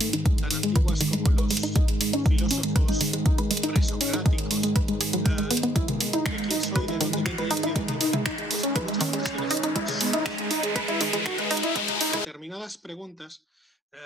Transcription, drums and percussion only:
0.01 open hi-hat loud
0.13 closed hi-hat soft
0.26 kick loud
0.26 closed hi-hat soft
0.38 closed hi-hat soft
0.51 open hi-hat loud
0.63 closed hi-hat soft
0.76 kick loud
0.76 closed hi-hat medium
0.88 closed hi-hat soft
1.01 open hi-hat loud
1.13 closed hi-hat soft
1.26 kick loud
1.26 closed hi-hat medium
1.38 closed hi-hat soft
1.51 open hi-hat loud
1.57 closed hi-hat medium
1.63 closed hi-hat soft
1.76 kick loud
1.76 closed hi-hat medium
1.88 closed hi-hat soft
2.01 open hi-hat loud
2.13 closed hi-hat soft
2.26 kick loud
2.26 closed hi-hat soft
2.38 closed hi-hat soft
2.51 open hi-hat loud
2.63 closed hi-hat soft
2.76 kick loud
2.76 closed hi-hat medium
2.88 closed hi-hat soft
3.01 open hi-hat loud
3.13 closed hi-hat soft
3.26 kick loud
3.26 closed hi-hat medium
3.38 closed hi-hat soft
3.51 open hi-hat loud
3.57 closed hi-hat medium
3.63 closed hi-hat soft
3.76 kick loud
3.76 closed hi-hat medium
3.88 closed hi-hat soft
4.01 open hi-hat loud
4.13 closed hi-hat soft
4.26 kick loud
4.26 closed hi-hat soft
4.38 closed hi-hat soft
4.51 open hi-hat loud
4.63 closed hi-hat soft
4.76 kick loud
4.76 closed hi-hat medium
4.88 closed hi-hat soft
5.01 open hi-hat loud
5.13 closed hi-hat soft
5.26 kick loud
5.26 closed hi-hat medium
5.38 closed hi-hat soft
5.51 open hi-hat loud
5.57 closed hi-hat medium
5.63 closed hi-hat soft
5.76 kick loud
5.76 closed hi-hat medium
5.88 closed hi-hat soft
5.88 mid tom medium
6.01 open hi-hat loud
6.13 closed hi-hat soft
6.26 finger snap loud
6.26 kick loud
6.26 closed hi-hat soft
6.38 closed hi-hat soft
6.51 open hi-hat loud
6.63 closed hi-hat soft
6.76 kick loud
6.76 closed hi-hat medium
6.88 closed hi-hat soft
7.01 open hi-hat loud
7.13 closed hi-hat soft
7.26 finger snap loud
7.26 kick loud
7.26 closed hi-hat medium
7.38 closed hi-hat soft
7.51 open hi-hat loud
7.57 closed hi-hat medium
7.63 closed hi-hat soft
7.76 kick loud
7.76 closed hi-hat medium
7.88 closed hi-hat soft
7.88 mid tom medium
8.01 open hi-hat loud
8.13 closed hi-hat soft
8.13 mid tom medium
8.26 finger snap loud
8.26 kick loud
8.26 closed hi-hat soft
8.38 closed hi-hat soft
8.51 open hi-hat loud
8.63 closed hi-hat soft
8.76 kick loud
8.76 closed hi-hat medium
8.88 closed hi-hat soft
9.01 open hi-hat loud
9.13 closed hi-hat soft
9.26 finger snap loud
9.26 kick loud
9.26 closed hi-hat medium
9.38 closed hi-hat soft
9.38 mid tom medium
9.51 open hi-hat loud
9.57 closed hi-hat medium
9.63 closed hi-hat soft
9.76 kick loud
9.76 closed hi-hat medium
9.88 closed hi-hat soft
9.88 mid tom medium
10.01 open hi-hat loud
10.13 closed hi-hat soft
10.26 finger snap loud
10.26 kick loud
10.26 closed hi-hat soft
10.38 closed hi-hat soft
10.51 open hi-hat loud
10.63 closed hi-hat soft
10.76 kick loud
10.76 closed hi-hat medium
10.88 closed hi-hat soft
11.01 open hi-hat loud
11.13 closed hi-hat soft
11.26 finger snap loud
11.26 kick loud
11.26 closed hi-hat medium
11.38 closed hi-hat soft
11.51 open hi-hat loud
11.57 closed hi-hat medium
11.63 closed hi-hat soft
11.76 kick loud
11.76 closed hi-hat medium
11.88 closed hi-hat soft
11.88 mid tom medium
12.01 open hi-hat loud
12.13 closed hi-hat soft
12.13 mid tom medium

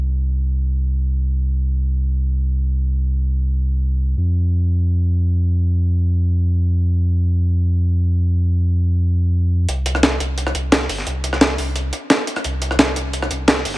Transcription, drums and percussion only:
9.69 closed hi-hat medium
9.86 closed hi-hat medium
9.95 cross-stick soft
10.03 snare loud
10.03 closed hi-hat medium
10.20 closed hi-hat medium
10.38 closed hi-hat medium
10.47 cross-stick soft
10.55 closed hi-hat medium
10.72 snare loud
10.72 closed hi-hat medium
10.81 snare soft
10.89 closed hi-hat medium
10.89 open hi-hat medium
10.98 snare soft
11.07 closed hi-hat medium
11.24 closed hi-hat medium
11.33 cross-stick soft
11.33 snare soft
11.41 snare loud
11.41 closed hi-hat medium
11.50 snare soft
11.58 closed hi-hat medium
11.58 open hi-hat medium
11.76 closed hi-hat medium
11.93 closed hi-hat medium
12.10 snare loud
12.10 closed hi-hat medium
12.27 closed hi-hat medium
12.36 cross-stick soft
12.36 closed hi-hat soft
12.44 closed hi-hat medium
12.62 closed hi-hat medium
12.71 cross-stick soft
12.79 snare loud
12.79 closed hi-hat medium
12.96 closed hi-hat medium
13.13 closed hi-hat medium
13.22 cross-stick soft
13.31 closed hi-hat medium
13.48 snare loud
13.48 closed hi-hat medium
13.57 snare soft
13.65 closed hi-hat medium
13.65 open hi-hat medium
13.74 snare soft

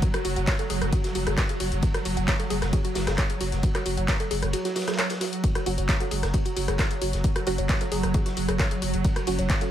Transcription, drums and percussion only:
0.02 kick loud
0.02 closed hi-hat medium
0.02 ride medium
0.14 cross-stick loud
0.14 closed hi-hat medium
0.25 open hi-hat loud
0.25 ride medium
0.36 closed hi-hat medium
0.47 kick loud
0.47 snare loud
0.47 clap loud
0.47 closed hi-hat medium
0.47 ride medium
0.59 closed hi-hat soft
0.70 open hi-hat loud
0.70 ride medium
0.82 cross-stick medium
0.82 closed hi-hat soft
0.93 kick loud
0.93 closed hi-hat medium
0.93 ride medium
1.04 snare soft
1.04 closed hi-hat medium
1.15 open hi-hat loud
1.15 ride medium
1.27 cross-stick medium
1.27 closed hi-hat medium
1.38 kick loud
1.38 cross-stick loud
1.38 snare loud
1.38 clap loud
1.38 closed hi-hat medium
1.38 ride medium
1.49 closed hi-hat medium
1.60 open hi-hat loud
1.60 ride medium
1.72 closed hi-hat medium
1.82 kick loud
1.82 closed hi-hat medium
1.82 ride medium
1.94 cross-stick loud
1.94 closed hi-hat medium
2.05 open hi-hat loud
2.05 ride medium
2.17 closed hi-hat medium
2.28 kick loud
2.28 snare loud
2.28 clap loud
2.28 closed hi-hat medium
2.28 ride medium
2.40 closed hi-hat medium
2.50 open hi-hat loud
2.50 ride medium
2.62 cross-stick medium
2.62 snare medium
2.62 closed hi-hat medium
2.73 kick loud
2.73 closed hi-hat medium
2.73 ride medium
2.85 closed hi-hat medium
2.85 ride soft
2.95 snare loud
2.95 open hi-hat loud
2.95 ride medium
3.07 cross-stick medium
3.07 snare loud
3.07 closed hi-hat medium
3.07 ride medium
3.18 kick loud
3.18 cross-stick loud
3.18 snare loud
3.18 clap loud
3.18 closed hi-hat medium
3.18 ride medium
3.30 closed hi-hat medium
3.41 open hi-hat loud
3.41 ride medium
3.52 snare medium
3.52 closed hi-hat medium
3.63 kick loud
3.63 closed hi-hat medium
3.63 ride medium
3.75 cross-stick loud
3.75 clap soft
3.75 closed hi-hat medium
3.86 open hi-hat loud
3.86 ride medium
3.97 closed hi-hat medium
4.08 kick loud
4.08 snare loud
4.08 clap loud
4.08 closed hi-hat loud
4.08 ride medium
4.20 closed hi-hat medium
4.31 open hi-hat loud
4.31 ride medium
4.42 cross-stick medium
4.42 closed hi-hat medium
4.53 closed hi-hat medium
4.53 ride medium
4.65 snare soft
4.65 closed hi-hat medium
4.76 snare medium
4.76 open hi-hat loud
4.76 ride medium
4.82 snare medium
4.82 ride medium
4.88 cross-stick medium
4.88 snare medium
4.88 closed hi-hat medium
4.88 ride medium
4.92 snare medium
4.92 ride medium
4.98 cross-stick loud
4.98 snare loud
4.98 clap loud
4.98 closed hi-hat medium
4.98 ride medium
5.10 snare loud
5.10 closed hi-hat medium
5.10 ride medium
5.20 snare loud
5.20 open hi-hat loud
5.20 ride medium
5.33 closed hi-hat medium
5.44 kick loud
5.44 closed hi-hat medium
5.44 ride medium
5.55 cross-stick medium
5.55 closed hi-hat medium
5.66 open hi-hat loud
5.66 ride medium
5.78 closed hi-hat medium
5.88 kick loud
5.88 snare loud
5.88 clap loud
5.88 closed hi-hat loud
5.88 ride medium
6.00 closed hi-hat medium
6.11 open hi-hat loud
6.11 ride medium
6.23 cross-stick medium
6.23 snare medium
6.23 closed hi-hat medium
6.33 kick loud
6.33 closed hi-hat loud
6.33 ride medium
6.45 closed hi-hat medium
6.45 ride soft
6.57 open hi-hat loud
6.57 ride medium
6.68 cross-stick medium
6.68 closed hi-hat medium
6.68 ride soft
6.79 kick loud
6.79 cross-stick loud
6.79 snare loud
6.79 clap loud
6.79 closed hi-hat medium
6.79 ride medium
6.91 closed hi-hat medium
7.02 open hi-hat loud
7.02 ride medium
7.13 snare medium
7.13 closed hi-hat medium
7.24 kick loud
7.24 closed hi-hat loud
7.24 ride medium
7.36 cross-stick medium
7.36 closed hi-hat medium
7.47 open hi-hat loud
7.47 ride medium
7.58 closed hi-hat medium
7.69 kick loud
7.69 snare loud
7.69 clap loud
7.69 closed hi-hat loud
7.69 ride medium
7.81 closed hi-hat medium
7.92 open hi-hat loud
7.92 ride medium
8.03 cross-stick medium
8.03 closed hi-hat medium
8.14 kick loud
8.14 closed hi-hat loud
8.14 ride medium
8.26 snare soft
8.26 closed hi-hat medium
8.37 open hi-hat loud
8.37 ride medium
8.49 cross-stick medium
8.49 closed hi-hat medium
8.59 kick loud
8.59 cross-stick medium
8.59 snare loud
8.59 clap loud
8.59 closed hi-hat loud
8.59 ride medium
8.71 closed hi-hat medium
8.82 open hi-hat loud
8.82 ride medium
8.94 closed hi-hat medium
9.04 kick loud
9.04 closed hi-hat medium
9.04 ride medium
9.16 cross-stick medium
9.16 closed hi-hat medium
9.27 open hi-hat loud
9.27 ride medium
9.39 closed hi-hat medium
9.50 kick loud
9.50 snare loud
9.50 clap loud
9.50 closed hi-hat loud
9.50 ride loud
9.61 closed hi-hat medium

